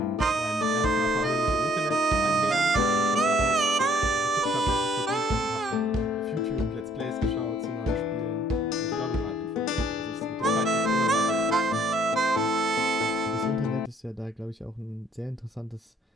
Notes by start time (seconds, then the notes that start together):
Already playing: G2 A3 C4 E4
0.19 F2 D#4 A#4 C5 D#5, kick
0.61 A3 D5
0.83 F2 D#4 C5, kick
1.25 F4 D#5
1.48 F2, kick
1.90 D#4 D#5
2.11 G2, kick
2.53 F2 F5
2.75 E2 G#3 B3 D4 G4 D5, kick
3.15 B3 E5
3.39 E2 D4, kick
3.61 D5
3.80 G4 D5
4.03 E2, kick
4.45 D4 B4
4.67 E2 G4, kick
5.07 D4 A4
5.30 A2 C4, kick
5.66 G4
5.72 A3
5.94 A2 C4, kick
6.37 E4
6.58 A2, kick
7.00 C4
7.21 A2 E4, kick
7.63 C4
7.86 E2 E3 D4, kick
8.50 E2 B3, kick
8.72 D4
8.92 G#4
9.14 E2, kick
9.56 B3
9.67 D4
9.78 E2 G#4, kick
10.21 D4
10.42 A2 E3 A3 C4 E4 D5
10.65 E5
10.85 A3 C5
11.07 A2 C4 D5
11.30 E5
11.49 E4 F4 A4 C5
11.71 A2 D5
11.94 E5
12.13 C4 C5
12.36 A2 E4 A4
12.77 C4
13.00 A2 C4
13.42 A3
13.64 A2 C4